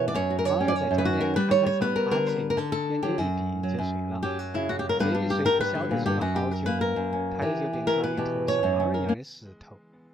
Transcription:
nylon-string guitar
Already playing: B2 E3 E4
0.08 D5
0.15 F#2 C#5
0.30 F#4
0.39 A#4
0.45 C#5
0.60 C#4
0.68 D5
0.76 C#5
0.91 F#2
0.98 B4
1.05 F#4
1.21 F#2 A#4
1.36 G3 B4
1.51 C#5
1.66 C#5
1.81 B3 B4
1.96 A#4
2.11 D3 A#4
2.27 B4
2.50 A#4
2.57 D3 A4
2.72 A4
3.03 F#3 G4
3.18 F#2 F#4
3.63 F#3
3.79 F#2
4.23 F#3 G4
4.39 F#4
4.54 C#3 E4
4.69 F#4
4.79 G4
4.89 A#4
5.00 G2 G3 B3 D4 B4
5.15 D4
5.30 G4
5.45 G3 A#4
5.61 B4
5.75 D3
5.91 A#2
6.06 G2 G4
6.21 F#2 F#4
6.36 G4
6.51 A#4
6.66 A#3 B4
6.81 A#4
6.96 F#2
7.13 C#4
7.42 E3 G4
7.73 G4
7.87 E4 A#4
8.04 B4
8.17 B2 G4
8.48 C#5
8.63 F#2 F#4
8.80 C#4
8.94 A#4
9.09 A#3 C#4

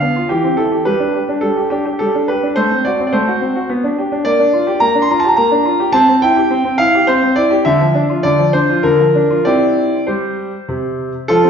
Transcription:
grand piano
Already playing: F5
0.02 B3
0.16 F4
0.29 E3 G4
0.44 C4
0.57 E4 A4
0.72 G4
0.85 G3 B4
1.00 D4
1.14 G4
1.29 D4
1.41 G3 A4
1.57 G4
1.70 D4 G4
1.85 G4
1.99 G3 A4
2.15 D4
2.28 G4 B4
2.43 D4
2.56 A3 C5
2.71 C4
2.85 F#4 D5
3.00 C4
3.07 D5
3.13 A3 C5
3.28 F#4
3.41 C4
3.55 F#4
3.69 B3
3.84 D4
3.99 G4
4.12 D4
4.25 A#3 D5
4.39 D4
4.53 F4
4.67 G4
4.80 A#3 A#5
4.95 D4
5.02 C6
5.10 F4 A#5
5.20 A5
5.24 G4
5.29 A#5
5.37 A#3 A#5
5.51 D4
5.65 F4
5.80 G4
5.93 C4 A5
6.09 C4
6.22 E4 G5
6.37 G4
6.50 C4
6.64 C4
6.78 E4 F5
6.95 G4
7.07 C4 C5
7.23 C4
7.36 E4 D5
7.51 G4
7.65 D3 E5
7.80 F3
7.95 D4
8.10 F4
8.23 D3 D5
8.39 F3
8.53 D4 C5
8.69 F4
8.83 D3 A#4
9.00 F3
9.15 D4
9.30 F4
9.45 C4 E4 G4 D5
10.07 G3 C5
10.69 C3
11.28 F3 F4 A4
11.44 C4

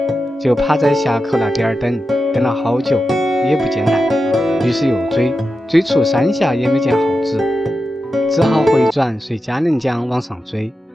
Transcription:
steel-string acoustic guitar
Already playing: C#4 E4
0.09 E3
0.57 C#4
0.84 E3 A4
1.33 G4
1.59 E3
2.09 C#4
2.34 A2
2.85 C#4
3.09 E3 F#4
3.60 E4
3.86 E3 E4
4.10 C#4
4.34 E3 E4
4.60 E3 E4
5.11 C#4
5.39 A2
5.90 C#4
6.17 E3
6.65 C#4
6.91 E3 A4
7.39 G4
7.66 E3
8.13 C#4
8.42 D3 A3 C4 E4
8.67 A4

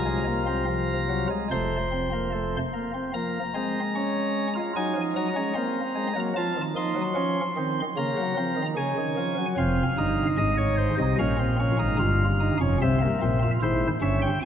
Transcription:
pipe organ
Already playing: C2 C3 F4 A#5
0.06 G#3
0.27 A#3
0.46 C4
0.67 F3
1.09 F#3
1.30 G#3
1.51 F1 F2 A3 C5 C6
1.92 C4
2.13 A#3
2.32 A3
2.74 A#3
2.94 C4
3.14 F3 A#3 A#5
3.54 G#3 C4
3.95 C#4
4.55 F4
4.76 F#3 D#4 G#5
4.96 F3
5.16 F#3 A#5
5.36 G#3 C#4
5.55 A#3 C4
5.95 G#3
6.16 F#3 A#3
6.36 F3 F4 A5
6.57 D#3
6.76 F3 D#4 C6
6.96 F#3
7.15 F3 C#4
7.57 D#3 C4
7.97 C#3 A#3 A#5
8.17 F#3
8.37 F3 C4
8.57 D#3
8.77 C#3 C#4 G#5
8.97 D#3
9.17 F3
9.38 F#3
9.58 F1 F2 C4 F5
9.98 G1 G2 D#4
10.37 G#1 G#2 D#5
10.57 C#5
10.78 C5
10.98 C2 C3 D#5
11.19 A#1 A#2 C#4 F5
11.39 C4
11.60 C#4
11.79 G#1 G#2 D#4
11.99 G1 G2 F4
12.40 D#4
12.61 F1 F2 C#4
12.82 C2 C3 C4 E5
13.02 A#3
13.22 A#1 A#2 C4
13.42 F4
13.63 G#1 G#2 E4 C5
14.02 G1 G2 C#4 E5
14.22 G5

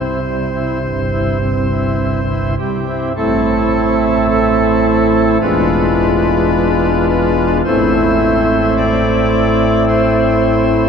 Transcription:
pipe organ
Already playing: C2 C3 C4 E4 C5
0.24 G3
0.53 C4 E4
0.83 G1 G2
1.13 C4 E4
1.42 C4
1.71 C4 E4
2.29 C4 E4
2.59 G3 G4
2.88 C4 E4
3.17 A1 A2 A3 C4 E4 A4
4.29 A4
5.41 E1 E2 G#3 D4 F4 B4
7.09 B4
7.65 A1 A2 A3 C4 E4 C5
8.77 D5
9.88 C5

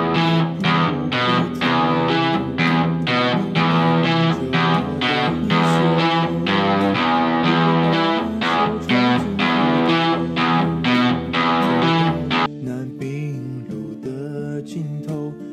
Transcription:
overdriven electric guitar
Already playing: E2
0.16 E3
0.41 E2
0.65 E2
0.89 E2
1.14 B2
1.38 E2
1.62 E2
2.10 E3
2.34 E2
2.59 E2
2.83 E2
3.08 B2
3.32 E2
3.56 E2
4.05 E3
4.29 E2
4.54 E2
4.78 E2
5.03 B2
5.27 E2
5.51 E2
5.99 E3
6.23 E2
6.47 G2
6.96 E2
7.45 E2
7.93 E3
8.17 E2
8.42 E2
8.66 E2
8.91 B2
9.16 E2
9.40 E2
9.89 E3
10.13 E2
10.37 E2
10.62 E2
10.86 B2
11.10 E2
11.34 E2
11.83 E3
12.07 E2
12.32 E2

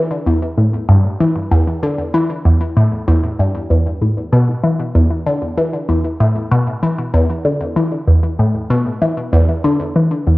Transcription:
synth arpeggio sound
Already playing: E3
0.27 E2
0.58 A2
0.89 G2
1.20 E3
1.51 E2
1.83 D3
2.14 E3
2.45 E2
2.77 A2
3.08 E2
3.39 G2
3.70 E2
4.02 A2
4.33 B2
4.64 E3
4.95 E2
5.27 D3
5.58 E3
5.89 E2
6.20 A2
6.51 B2
6.83 E3
7.14 E2
7.45 D3
7.76 E3
8.08 E2
8.39 A2
8.70 B2
9.02 E3
9.33 E2
9.64 D3
9.96 E3
10.27 E2

